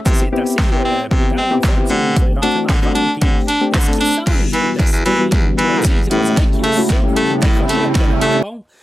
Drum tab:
CC |--------|--------|x-------|--------|
HH |--------|xxxxxxxx|xxxxxxxx|xxxxxxxx|
CP |--x---x-|--x---x-|--------|--------|
SD |--o---o-|--o---o-|o-o-o-o-|o-o-o-o-|
BD |o-o-o-o-|o-o-o-o-|o-o-o-o-|o-o-o-o-|